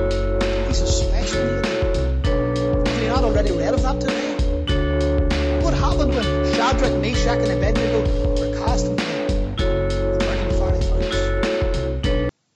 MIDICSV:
0, 0, Header, 1, 4, 480
1, 0, Start_track
1, 0, Key_signature, 2, "minor"
1, 0, Tempo, 612245
1, 1759, Time_signature, 4, 2, 24, 8
1, 9638, End_track
2, 0, Start_track
2, 0, Title_t, "Vibraphone"
2, 0, Program_c, 0, 11
2, 0, Note_on_c, 0, 64, 95
2, 0, Note_on_c, 0, 66, 92
2, 0, Note_on_c, 0, 69, 86
2, 0, Note_on_c, 0, 73, 107
2, 958, Note_off_c, 0, 64, 0
2, 961, Note_off_c, 0, 66, 0
2, 965, Note_off_c, 0, 69, 0
2, 969, Note_off_c, 0, 73, 0
2, 1027, Note_on_c, 0, 64, 91
2, 1034, Note_on_c, 0, 66, 87
2, 1041, Note_on_c, 0, 69, 86
2, 1048, Note_on_c, 0, 73, 104
2, 1601, Note_off_c, 0, 64, 0
2, 1604, Note_off_c, 0, 66, 0
2, 1608, Note_off_c, 0, 69, 0
2, 1611, Note_off_c, 0, 73, 0
2, 1754, Note_on_c, 0, 62, 92
2, 1761, Note_on_c, 0, 69, 88
2, 1768, Note_on_c, 0, 71, 91
2, 1775, Note_on_c, 0, 73, 107
2, 3542, Note_off_c, 0, 62, 0
2, 3545, Note_off_c, 0, 69, 0
2, 3549, Note_off_c, 0, 71, 0
2, 3552, Note_off_c, 0, 73, 0
2, 3666, Note_on_c, 0, 62, 99
2, 3673, Note_on_c, 0, 66, 91
2, 3680, Note_on_c, 0, 69, 92
2, 3687, Note_on_c, 0, 73, 107
2, 4798, Note_off_c, 0, 62, 0
2, 4801, Note_off_c, 0, 66, 0
2, 4805, Note_off_c, 0, 69, 0
2, 4808, Note_off_c, 0, 73, 0
2, 4871, Note_on_c, 0, 62, 91
2, 4878, Note_on_c, 0, 66, 85
2, 4885, Note_on_c, 0, 69, 84
2, 4892, Note_on_c, 0, 73, 104
2, 5443, Note_off_c, 0, 62, 0
2, 5446, Note_off_c, 0, 66, 0
2, 5450, Note_off_c, 0, 69, 0
2, 5453, Note_off_c, 0, 73, 0
2, 5590, Note_on_c, 0, 62, 87
2, 5597, Note_on_c, 0, 69, 91
2, 5604, Note_on_c, 0, 71, 89
2, 5611, Note_on_c, 0, 73, 108
2, 7380, Note_off_c, 0, 62, 0
2, 7383, Note_off_c, 0, 69, 0
2, 7387, Note_off_c, 0, 71, 0
2, 7390, Note_off_c, 0, 73, 0
2, 7508, Note_on_c, 0, 64, 96
2, 7515, Note_on_c, 0, 66, 91
2, 7522, Note_on_c, 0, 69, 86
2, 7529, Note_on_c, 0, 73, 108
2, 8638, Note_off_c, 0, 64, 0
2, 8642, Note_off_c, 0, 66, 0
2, 8645, Note_off_c, 0, 69, 0
2, 8649, Note_off_c, 0, 73, 0
2, 8708, Note_on_c, 0, 64, 88
2, 8715, Note_on_c, 0, 66, 87
2, 8722, Note_on_c, 0, 69, 90
2, 8729, Note_on_c, 0, 73, 105
2, 9281, Note_off_c, 0, 64, 0
2, 9285, Note_off_c, 0, 66, 0
2, 9288, Note_off_c, 0, 69, 0
2, 9292, Note_off_c, 0, 73, 0
2, 9435, Note_on_c, 0, 62, 90
2, 9442, Note_on_c, 0, 69, 83
2, 9449, Note_on_c, 0, 71, 94
2, 9456, Note_on_c, 0, 73, 102
2, 9638, Note_off_c, 0, 62, 0
2, 9638, Note_off_c, 0, 69, 0
2, 9638, Note_off_c, 0, 71, 0
2, 9638, Note_off_c, 0, 73, 0
2, 9638, End_track
3, 0, Start_track
3, 0, Title_t, "Upright bass"
3, 0, Program_c, 1, 32
3, 0, Note_on_c, 1, 30, 99
3, 530, Note_off_c, 1, 30, 0
3, 560, Note_on_c, 1, 28, 86
3, 947, Note_off_c, 1, 28, 0
3, 1046, Note_on_c, 1, 30, 88
3, 1237, Note_off_c, 1, 30, 0
3, 1526, Note_on_c, 1, 36, 84
3, 1717, Note_off_c, 1, 36, 0
3, 1764, Note_on_c, 1, 35, 105
3, 2450, Note_off_c, 1, 35, 0
3, 2481, Note_on_c, 1, 33, 88
3, 2867, Note_off_c, 1, 33, 0
3, 2961, Note_on_c, 1, 35, 85
3, 3154, Note_off_c, 1, 35, 0
3, 3445, Note_on_c, 1, 39, 89
3, 3636, Note_off_c, 1, 39, 0
3, 3683, Note_on_c, 1, 38, 97
3, 4370, Note_off_c, 1, 38, 0
3, 4401, Note_on_c, 1, 37, 86
3, 4787, Note_off_c, 1, 37, 0
3, 4886, Note_on_c, 1, 38, 89
3, 5077, Note_off_c, 1, 38, 0
3, 5366, Note_on_c, 1, 36, 91
3, 5557, Note_off_c, 1, 36, 0
3, 5603, Note_on_c, 1, 35, 108
3, 6321, Note_off_c, 1, 35, 0
3, 6321, Note_on_c, 1, 33, 87
3, 6707, Note_off_c, 1, 33, 0
3, 6801, Note_on_c, 1, 35, 93
3, 6994, Note_off_c, 1, 35, 0
3, 7285, Note_on_c, 1, 31, 87
3, 7476, Note_off_c, 1, 31, 0
3, 7523, Note_on_c, 1, 30, 97
3, 8210, Note_off_c, 1, 30, 0
3, 8241, Note_on_c, 1, 28, 86
3, 8627, Note_off_c, 1, 28, 0
3, 8727, Note_on_c, 1, 30, 84
3, 8917, Note_off_c, 1, 30, 0
3, 9206, Note_on_c, 1, 36, 86
3, 9397, Note_off_c, 1, 36, 0
3, 9443, Note_on_c, 1, 35, 106
3, 9638, Note_off_c, 1, 35, 0
3, 9638, End_track
4, 0, Start_track
4, 0, Title_t, "Drums"
4, 84, Note_on_c, 9, 42, 67
4, 163, Note_off_c, 9, 42, 0
4, 319, Note_on_c, 9, 42, 84
4, 322, Note_on_c, 9, 38, 110
4, 397, Note_off_c, 9, 42, 0
4, 400, Note_off_c, 9, 38, 0
4, 555, Note_on_c, 9, 46, 50
4, 558, Note_on_c, 9, 36, 88
4, 634, Note_off_c, 9, 46, 0
4, 636, Note_off_c, 9, 36, 0
4, 705, Note_on_c, 9, 36, 98
4, 784, Note_off_c, 9, 36, 0
4, 796, Note_on_c, 9, 36, 90
4, 799, Note_on_c, 9, 42, 93
4, 874, Note_off_c, 9, 36, 0
4, 877, Note_off_c, 9, 42, 0
4, 949, Note_on_c, 9, 38, 37
4, 1027, Note_off_c, 9, 38, 0
4, 1042, Note_on_c, 9, 42, 76
4, 1120, Note_off_c, 9, 42, 0
4, 1282, Note_on_c, 9, 38, 114
4, 1282, Note_on_c, 9, 42, 77
4, 1361, Note_off_c, 9, 38, 0
4, 1361, Note_off_c, 9, 42, 0
4, 1429, Note_on_c, 9, 36, 89
4, 1507, Note_off_c, 9, 36, 0
4, 1524, Note_on_c, 9, 42, 76
4, 1602, Note_off_c, 9, 42, 0
4, 1760, Note_on_c, 9, 36, 115
4, 1761, Note_on_c, 9, 42, 87
4, 1838, Note_off_c, 9, 36, 0
4, 1839, Note_off_c, 9, 42, 0
4, 2005, Note_on_c, 9, 42, 65
4, 2084, Note_off_c, 9, 42, 0
4, 2144, Note_on_c, 9, 36, 96
4, 2222, Note_off_c, 9, 36, 0
4, 2239, Note_on_c, 9, 42, 84
4, 2242, Note_on_c, 9, 38, 113
4, 2317, Note_off_c, 9, 42, 0
4, 2320, Note_off_c, 9, 38, 0
4, 2476, Note_on_c, 9, 46, 51
4, 2478, Note_on_c, 9, 36, 91
4, 2554, Note_off_c, 9, 46, 0
4, 2556, Note_off_c, 9, 36, 0
4, 2625, Note_on_c, 9, 36, 96
4, 2704, Note_off_c, 9, 36, 0
4, 2718, Note_on_c, 9, 42, 92
4, 2796, Note_off_c, 9, 42, 0
4, 2958, Note_on_c, 9, 36, 93
4, 2960, Note_on_c, 9, 42, 74
4, 3036, Note_off_c, 9, 36, 0
4, 3039, Note_off_c, 9, 42, 0
4, 3202, Note_on_c, 9, 38, 119
4, 3202, Note_on_c, 9, 42, 78
4, 3280, Note_off_c, 9, 38, 0
4, 3280, Note_off_c, 9, 42, 0
4, 3442, Note_on_c, 9, 36, 83
4, 3443, Note_on_c, 9, 42, 78
4, 3520, Note_off_c, 9, 36, 0
4, 3521, Note_off_c, 9, 42, 0
4, 3680, Note_on_c, 9, 36, 111
4, 3680, Note_on_c, 9, 42, 81
4, 3758, Note_off_c, 9, 36, 0
4, 3758, Note_off_c, 9, 42, 0
4, 3925, Note_on_c, 9, 42, 68
4, 4003, Note_off_c, 9, 42, 0
4, 4063, Note_on_c, 9, 36, 96
4, 4142, Note_off_c, 9, 36, 0
4, 4159, Note_on_c, 9, 42, 85
4, 4162, Note_on_c, 9, 38, 112
4, 4237, Note_off_c, 9, 42, 0
4, 4240, Note_off_c, 9, 38, 0
4, 4395, Note_on_c, 9, 46, 51
4, 4398, Note_on_c, 9, 36, 88
4, 4474, Note_off_c, 9, 46, 0
4, 4476, Note_off_c, 9, 36, 0
4, 4545, Note_on_c, 9, 36, 97
4, 4624, Note_off_c, 9, 36, 0
4, 4636, Note_on_c, 9, 36, 86
4, 4639, Note_on_c, 9, 42, 91
4, 4715, Note_off_c, 9, 36, 0
4, 4717, Note_off_c, 9, 42, 0
4, 4788, Note_on_c, 9, 38, 35
4, 4866, Note_off_c, 9, 38, 0
4, 4881, Note_on_c, 9, 42, 75
4, 4960, Note_off_c, 9, 42, 0
4, 5122, Note_on_c, 9, 38, 120
4, 5122, Note_on_c, 9, 42, 77
4, 5201, Note_off_c, 9, 38, 0
4, 5201, Note_off_c, 9, 42, 0
4, 5269, Note_on_c, 9, 36, 90
4, 5347, Note_off_c, 9, 36, 0
4, 5363, Note_on_c, 9, 42, 79
4, 5442, Note_off_c, 9, 42, 0
4, 5600, Note_on_c, 9, 36, 116
4, 5600, Note_on_c, 9, 42, 85
4, 5678, Note_off_c, 9, 36, 0
4, 5679, Note_off_c, 9, 42, 0
4, 5844, Note_on_c, 9, 42, 68
4, 5923, Note_off_c, 9, 42, 0
4, 5984, Note_on_c, 9, 36, 97
4, 6062, Note_off_c, 9, 36, 0
4, 6079, Note_on_c, 9, 42, 83
4, 6082, Note_on_c, 9, 38, 111
4, 6157, Note_off_c, 9, 42, 0
4, 6160, Note_off_c, 9, 38, 0
4, 6315, Note_on_c, 9, 46, 50
4, 6318, Note_on_c, 9, 36, 91
4, 6394, Note_off_c, 9, 46, 0
4, 6396, Note_off_c, 9, 36, 0
4, 6465, Note_on_c, 9, 36, 96
4, 6544, Note_off_c, 9, 36, 0
4, 6558, Note_on_c, 9, 42, 92
4, 6637, Note_off_c, 9, 42, 0
4, 6798, Note_on_c, 9, 36, 96
4, 6801, Note_on_c, 9, 42, 76
4, 6877, Note_off_c, 9, 36, 0
4, 6880, Note_off_c, 9, 42, 0
4, 7042, Note_on_c, 9, 38, 119
4, 7042, Note_on_c, 9, 42, 78
4, 7120, Note_off_c, 9, 38, 0
4, 7120, Note_off_c, 9, 42, 0
4, 7282, Note_on_c, 9, 36, 85
4, 7284, Note_on_c, 9, 42, 81
4, 7361, Note_off_c, 9, 36, 0
4, 7362, Note_off_c, 9, 42, 0
4, 7520, Note_on_c, 9, 36, 113
4, 7520, Note_on_c, 9, 42, 81
4, 7599, Note_off_c, 9, 36, 0
4, 7599, Note_off_c, 9, 42, 0
4, 7764, Note_on_c, 9, 42, 66
4, 7842, Note_off_c, 9, 42, 0
4, 7998, Note_on_c, 9, 42, 85
4, 8001, Note_on_c, 9, 38, 111
4, 8077, Note_off_c, 9, 42, 0
4, 8080, Note_off_c, 9, 38, 0
4, 8235, Note_on_c, 9, 46, 53
4, 8238, Note_on_c, 9, 36, 88
4, 8313, Note_off_c, 9, 46, 0
4, 8316, Note_off_c, 9, 36, 0
4, 8385, Note_on_c, 9, 36, 100
4, 8464, Note_off_c, 9, 36, 0
4, 8476, Note_on_c, 9, 36, 90
4, 8479, Note_on_c, 9, 42, 93
4, 8555, Note_off_c, 9, 36, 0
4, 8557, Note_off_c, 9, 42, 0
4, 8628, Note_on_c, 9, 38, 36
4, 8706, Note_off_c, 9, 38, 0
4, 8721, Note_on_c, 9, 42, 74
4, 8799, Note_off_c, 9, 42, 0
4, 8962, Note_on_c, 9, 38, 116
4, 8962, Note_on_c, 9, 42, 77
4, 9040, Note_off_c, 9, 38, 0
4, 9041, Note_off_c, 9, 42, 0
4, 9109, Note_on_c, 9, 36, 90
4, 9187, Note_off_c, 9, 36, 0
4, 9203, Note_on_c, 9, 42, 78
4, 9282, Note_off_c, 9, 42, 0
4, 9440, Note_on_c, 9, 36, 112
4, 9440, Note_on_c, 9, 42, 85
4, 9519, Note_off_c, 9, 36, 0
4, 9519, Note_off_c, 9, 42, 0
4, 9638, End_track
0, 0, End_of_file